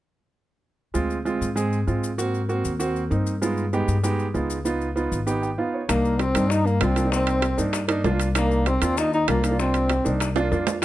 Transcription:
0.94 D2 G#3 C4 F4, maracas
1.10 maracas
1.25 G#3 C4 F4, maracas
1.41 G#2, maracas
1.56 G#3 C4 G#4, maracas
1.73 maracas
1.87 G#2 G#3 C4 F4, maracas
2.04 maracas
2.18 A#3 C4 F#4, maracas
2.34 maracas
2.49 A#3 C4 F#4, maracas
2.65 D#2, maracas
2.79 A#3 C4 F#4, maracas
2.96 maracas
3.10 G2 A#3 C4 D#4, maracas
3.27 maracas
3.42 G#3 B3 D#4 F4, maracas
3.57 maracas
3.73 G#3 B3 D#4 G4, maracas
3.88 G2, maracas
4.03 G#3 B3 D#4 G4, maracas
4.19 maracas
4.34 C#2 G#3 B3 D#4 F4, maracas
4.50 maracas
4.65 B3 D#4 F4, maracas
4.81 maracas
4.96 B3 D#4 F4, maracas
5.12 G#1, maracas
5.26 B3 D#4 G4, maracas
5.43 G5, maracas
5.58 B3 D#4 F4 F5
5.74 C#5
5.89 C2 A#3 D4 D#4, high bongo, high timbale, maracas
6.05 high bongo, maracas
6.19 C4, high bongo, high timbale, low timbale, maracas
6.35 G2 A#3 D4 D#4, high bongo, high timbale, maracas
6.50 D#4, high bongo, maracas
6.65 A#3, high bongo, maracas
6.81 C2 A#3 C4 D4 F4, high bongo, low bongo, high timbale, low timbale, maracas
6.96 A#3 D4 F4, high timbale, maracas
7.04 A#3 D4 D#4
7.12 C4, high bongo, maracas
7.27 high bongo, high timbale, maracas
7.42 high bongo, high timbale, low timbale, maracas
7.57 G2 A#3 D4 D#4, high bongo, maracas
7.73 high bongo, high timbale, maracas
7.88 A#3 D4 D#4, high bongo, high timbale, maracas
8.04 C2 A#3 D4 F4, high bongo, low bongo, low timbale, maracas
8.20 high timbale, maracas
8.35 A#3 D4 D#4, high bongo, high timbale, maracas
8.51 high bongo, maracas
8.66 C4, high bongo, high timbale, low timbale, maracas
8.81 D#2 A#3 D4 F4, high timbale, maracas
8.97 D#4, high bongo, maracas
9.13 D#4, high bongo, maracas
9.28 C2 A#3 D4 F4, high bongo, low bongo, high timbale, low timbale, maracas
9.43 A#3 D4 D#4, high timbale, maracas
9.51 A#3 D4 F4
9.59 C4, high bongo, maracas
9.74 high bongo, high timbale, maracas
9.89 high bongo, high timbale, low timbale, maracas
10.05 C2 A#3 D4 D#4, high bongo, maracas
10.20 high bongo, high timbale, maracas
10.36 A#3 D4 F4, high bongo, high timbale, maracas
10.51 F2 A#3 D4 F4, high bongo, low bongo, maracas
10.67 low timbale, maracas

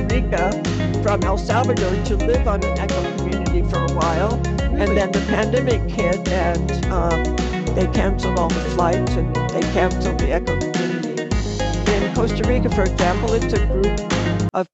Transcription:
Already playing: D#3 F3 G#3 C4 F4
0.10 G#1 F3 G#3, kick, closed hi-hat
0.24 G#3
0.38 G#1 C4 G#4, closed hi-hat
0.52 D#4, closed hi-hat
0.66 G#1 G#3 F4, snare, closed hi-hat
0.80 F3 D#4
0.94 G#1 G#3, closed hi-hat
1.08 G#3, closed hi-hat
1.22 F2 G#3 D#4, kick, closed hi-hat
1.36 F4
1.50 G#2 F3 G#4, closed hi-hat
1.64 G#3, closed hi-hat
1.78 G#1 F3 G#3, snare, closed hi-hat
1.92 G#3
2.06 G#1 C4, kick, closed hi-hat
2.20 C4 D#4, closed hi-hat
2.34 C#2 C#3 C#4 F4, kick, closed hi-hat
2.48 F3
2.62 C#2 G#3 C#5, closed hi-hat
2.76 G#3, closed hi-hat
2.90 C#2 C#4, snare, closed hi-hat
3.04 F4 G#4
3.18 C#2 F3, closed hi-hat
3.32 G#3 C#4, closed hi-hat
3.46 G#1 F3 C#4, kick, closed hi-hat
3.60 G#3
3.74 C#2 C4 C#5, closed hi-hat
3.88 C#4, closed hi-hat
4.02 C#2 C#4 F4, snare, closed hi-hat
4.16 F3 C#4
4.30 C#2 G#3, closed hi-hat
4.44 G#3 F4, closed hi-hat
4.58 C#2 C#4, kick, closed hi-hat
4.72 F4
4.86 C#2 F3 C#5, closed hi-hat
5.00 G#3, closed hi-hat
5.14 C#2 F3 C#4, snare, closed hi-hat
5.29 G#3 G#4
5.43 C#2 C4, closed hi-hat
5.57 C#4, closed hi-hat
5.71 G#1 C#4 F4, kick, closed hi-hat
5.85 F3
5.99 G#1 G#3 C#5, closed hi-hat
6.13 G#3, closed hi-hat
6.27 C#2 C#4, snare, closed hi-hat
6.41 C#4 F4
6.55 C#2 F3, closed hi-hat
6.69 G#3 F4, closed hi-hat
6.83 B1 D#3 F#3 B3 F#4, kick, closed hi-hat
6.97 A#3
7.11 B1 B3 B4, closed hi-hat
7.25 D#4, closed hi-hat
7.39 B1 B3 F#4, snare, closed hi-hat
7.53 F#3 F#4
7.67 B1 A#3, closed hi-hat
7.81 A#3 B3, closed hi-hat
7.95 F#1 B3 D#4, kick, closed hi-hat
8.09 F#4
8.23 B1 F#3 B4, closed hi-hat
8.37 A#3, closed hi-hat
8.51 B1 F#3 B3, snare, closed hi-hat
8.65 A#3 B3
8.79 B1 B3, closed hi-hat
8.93 D#4, closed hi-hat
9.07 B1 B3 F#4, kick, closed hi-hat
9.21 F#3
9.35 B1 A#3 B4, closed hi-hat
9.49 A#3, closed hi-hat
9.63 B1 B3 D#4, snare, closed hi-hat
9.77 F#4
9.91 B1 F#3, closed hi-hat
10.05 A#3 B3, closed hi-hat
10.19 F#1 F#3 B3, kick, closed hi-hat
10.33 A#3
10.47 F#1 B3 B4, closed hi-hat
10.61 D#4, closed hi-hat
10.75 B3 F#4, snare, closed hi-hat
10.89 F#3 B3
11.03 A#3, closed hi-hat
11.17 A#3 D#4, closed hi-hat
11.31 G#1 D#3 F3 G#3 F4, kick, closed hi-hat, crash
11.46 G#3
11.59 G#1 C4 G#4, closed hi-hat
11.74 F3, closed hi-hat
11.87 G#1 G#3, snare, clap, closed hi-hat
12.01 C4 D#4
12.15 G#1 F3, closed hi-hat
12.29 G#3, closed hi-hat
12.43 G#2 G#3 C4, kick, closed hi-hat
12.58 F3
12.71 G#1 G#3 G#4, kick, closed hi-hat
12.86 C4, closed hi-hat
12.99 G#1 F3 G#3, snare, clap, closed hi-hat
13.14 G#3
13.28 G#1 C4, open hi-hat
13.42 F3 C4, closed hi-hat
13.56 G#1 G#3, kick, closed hi-hat
13.70 C4
13.84 G#1 F3 G#4, closed hi-hat
13.98 G#3, closed hi-hat
14.12 G#1 G#3 C4, snare, clap, closed hi-hat
14.26 F3 D#4
14.40 G#1 G#3, closed hi-hat

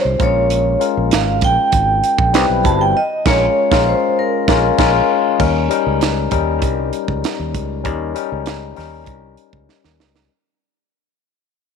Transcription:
Already playing: G3 C#4 D#4 F4 C5 C#5
0.05 C2
0.18 A#1 G#3 C#4 F4 A#4, kick, closed hi-hat
0.23 C#5
0.50 closed hi-hat
0.79 G#3 C#4 F4 A#4, closed hi-hat
0.97 A#1
1.11 G#1 F5, snare, closed hi-hat
1.41 A#1 G5, kick, closed hi-hat
1.72 G#1, kick, closed hi-hat
2.04 closed hi-hat
2.19 A#1, kick
2.33 C2 G3 C4 E4 B4, snare, closed hi-hat
2.50 B1
2.64 G1 G3 C4 E4 F#4 A5 B5, kick, closed hi-hat
2.81 G5
2.97 D#5
3.25 A#1 G#3 C#4 F4 A#4 C#5, kick, snare, crash
3.71 A#1 G#3 C#4 F4 A#4, kick, snare
3.89 C5
4.19 A#4
4.47 A#1 G#3 C#4 F4 A#4, kick, snare
4.78 A#1 G#3 C#4 F4 A#4, kick, snare, crash
5.39 D#2 G3 C#4 D#4 A#4, kick, crash
5.69 G3 C#4 D#4 A#4, closed hi-hat
5.86 C#2
6.01 snare, closed hi-hat
6.31 D#2 G3 C#4 D#4 A#4, kick, closed hi-hat
6.62 C2, kick, closed hi-hat
6.93 closed hi-hat
7.08 C#2, kick
7.24 snare, closed hi-hat
7.39 D#2
7.55 C#2, kick, closed hi-hat
7.84 D#2 G3 C#4 D#4 A#4, kick, closed hi-hat
8.14 G3 C#4 D#4 A#4, closed hi-hat
8.32 C#2
8.46 snare, closed hi-hat
8.76 D#2 G3 C#4 D#4 A#4, snare, open hi-hat
9.06 C2, kick, closed hi-hat
9.37 closed hi-hat
9.53 C#2, kick
9.69 snare
9.84 D#2, snare
10.00 C#2, snare
10.16 snare

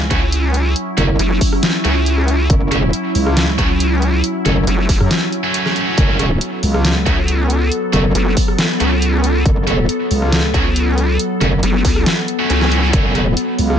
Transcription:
Already playing: F#3 C#4 E4
0.10 C#2 A3 C#4 F#4, kick, closed hi-hat
0.32 closed hi-hat
0.54 closed hi-hat
0.76 closed hi-hat
0.97 F#1 A3 C#4 F#4, cross-stick, closed hi-hat
1.19 F#1, closed hi-hat
1.41 kick, open hi-hat
1.53 cross-stick
1.63 snare, closed hi-hat
1.84 C#2 A3 C#4 F#4, closed hi-hat
2.06 closed hi-hat
2.18 cross-stick
2.28 closed hi-hat
2.50 F#1, kick, closed hi-hat
2.71 A3 C#4 F#4, cross-stick, closed hi-hat
2.93 closed hi-hat
3.15 C#2, open hi-hat
3.27 cross-stick
3.37 snare, closed hi-hat
3.58 C#2 A3 C#4 F#4, kick, closed hi-hat
3.80 closed hi-hat
4.02 closed hi-hat
4.24 closed hi-hat
4.45 F#1 A3 C#4 F#4, cross-stick, closed hi-hat
4.67 F#1, closed hi-hat
4.89 F#1, kick, open hi-hat
5.00 F#2, cross-stick
5.11 snare, closed hi-hat
5.32 closed hi-hat
5.44 A3 C#4 F#4
5.54 closed hi-hat
5.66 cross-stick, snare
5.76 closed hi-hat
5.98 F#1 B3 A4, kick, closed hi-hat
6.19 A3 C#4 F#4, cross-stick, closed hi-hat
6.41 closed hi-hat
6.63 C#2, open hi-hat
6.74 cross-stick
6.85 snare, closed hi-hat
7.06 C#2 A3 C#4 F#4, kick, closed hi-hat
7.28 closed hi-hat
7.50 closed hi-hat
7.72 closed hi-hat
7.93 F#1 A3 C#4 F#4, cross-stick, closed hi-hat
8.15 F#1, closed hi-hat
8.37 kick, open hi-hat
8.48 cross-stick
8.59 snare, closed hi-hat
8.80 C#2 A3 C#4 F#4, closed hi-hat
9.02 closed hi-hat
9.13 cross-stick
9.24 closed hi-hat
9.45 F#1, kick, closed hi-hat
9.67 A3 C#4 F#4, cross-stick, closed hi-hat
9.89 closed hi-hat
10.11 C#2, open hi-hat
10.22 cross-stick
10.32 snare, closed hi-hat
10.54 C#2 A3 C#4 F#4, kick, closed hi-hat
10.76 closed hi-hat
10.98 closed hi-hat
11.19 closed hi-hat
11.41 F#1 A3 C#4 F#4, cross-stick, closed hi-hat
11.63 F#1, closed hi-hat
11.85 C#2, kick, open hi-hat
11.96 cross-stick
12.06 snare, closed hi-hat
12.28 closed hi-hat
12.39 A3 C#4 F#4
12.50 C#2, closed hi-hat
12.61 cross-stick, snare
12.72 closed hi-hat
12.93 F#1 F#4, kick, closed hi-hat
13.15 A3 C#4 F#4, cross-stick, closed hi-hat
13.37 closed hi-hat
13.58 C#2, open hi-hat
13.70 cross-stick

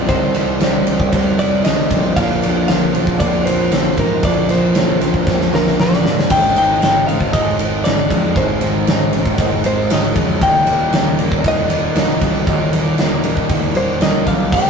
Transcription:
Already playing: G3 C4 D#4 G4 D5
0.08 C2 C3 G3 C4 D#4 G4 C5, kick, ride
0.34 C2 G3 C4 D#4 G4, snare, ride
0.60 C2 C3 G3 C4 D#4 G4, snare, ride
0.86 C2 G3 C4 D#4 G4, ride
1.00 kick
1.12 C2 C3 G3 C4 D#4 G4, kick, ride
1.39 C2 C4 D#4 G4 D5, ride
1.64 C2 C3 G3 C4 D#4 G4 D#5, snare, ride
1.91 A#1 G3 C4, kick, ride
2.16 A#1 A#2 F3 A#3 C4 F4 F5, kick, ride
2.43 A#1 F3 A#3 C4 F4, snare, ride
2.68 A#1 A#2 F3 A#3 C4 F4 F5, snare, ride
2.95 A#1 F3 A#3 C4 F4, ride
3.07 kick
3.20 A#1 A#2 F3 A#3 C4 D5, kick, ride
3.24 F4
3.46 A#1 A#3 C4 F4 C5, ride
3.72 A#1 A#2 F3 A#3 C4 F4, snare, ride
3.98 G#2 F3 A#3 A#4, kick, ride
4.23 A#1 A#2 F3 A#3 C4 F4 D5, kick, ride
4.49 A#1 F3 A#3 C4 F4 C5, snare, ride
4.75 A#1 A#2 F3 A#3 C4 F4, snare, ride
5.01 A#1 F3 A#3 C4 F4, ride
5.14 kick
5.27 A#1 A#2 F3 A#3 C4 F4, kick, snare
5.41 snare
5.53 A#1 A#3 C4 F4 A#4, snare
5.67 snare
5.79 A#1 A#2 F3 A#3 C4 F4 D5, snare
5.93 snare
6.05 G#2 F3 A#3, snare
6.19 snare
6.30 G#1 G#2 D#3 G#3 C4 D#4 G5, kick, ride, crash
6.56 G#1 D#3 G#3 C4 D#4 G5, ride
6.82 G#1 G#2 D#3 G#3 C4 D#4 G5, snare, ride
7.07 G#1 G#3 C4 D#4 F5, ride
7.11 D#3
7.21 kick
7.33 G#1 G#2 D#3 G#3 C4 D#4 D#5, kick, ride
7.59 G#1 G#3 C4 D#4, ride
7.84 G#1 G#2 D#3 G#3 C4 D#4 D5, snare, ride
8.10 F2 D#3 G#3, kick, ride
8.36 G#1 G#2 D#3 G#3 C4 D#4 C5, kick, ride
8.61 G#1 D#3 G#3 C4 D#4, snare, ride
8.87 G#1 G#2 D#3 G#3 C4 D#4, snare, ride
9.13 G#1 D#3 G#3 C4 D#4, ride
9.26 kick
9.38 G#1 G#2 D#3 G#3 C4 D#4, kick, ride
9.64 G#1 G#3 C4 D#4 C5, ride
9.90 G#1 G#2 D#3 G#3 C4 D#4 D#5, snare, ride
10.16 F2 D#3 G#3, kick, ride
10.41 D#1 D#2 A#2 D#3 G3 A#3 D#4 G5, kick, ride
10.67 D#1 A#2 D#3 G3 A#3 D#4, ride
10.93 D#1 D#2 A#2 D#3 G3 A#3 D#4, snare, ride
11.18 D#1 A#2 D#3 G3 A#3 D#4, ride
11.32 kick
11.44 D#1 D#2 A#2 D#3 G3 A#3 D#4 D#5, kick, ride
11.70 D#1 D#3 G3 A#3 D#4, ride
11.96 D#1 D#2 A#2 D#3 G3 A#3 D#4, snare, ride
12.21 C2 A#2 D#3 G3, kick, ride
12.47 D#1 D#2 A#2 D#3 G3 A#3 D#4, kick, ride
12.73 D#1 A#2 D#3 G3 A#3 D#4, snare, ride
12.98 D#1 D#2 A#2 D#3 G3 A#3 D#4, snare, ride
13.23 D#1 A#2 D#3 G3 A#3 D#4, ride
13.37 kick
13.49 D#1 D#2 A#2 D#3 G3 A#3 D#4, kick, ride
13.75 D#1 D#3 G3 A#3 D#4 C5, ride
14.00 D#1 D#2 A#2 D#3 G3 A#3 D#4 D#5, snare, ride
14.26 B1 A#2 D#3 G3 F5, kick, ride
14.52 C2 C3 G3 C4 D#4 G4 G5, kick, crash, tambourine

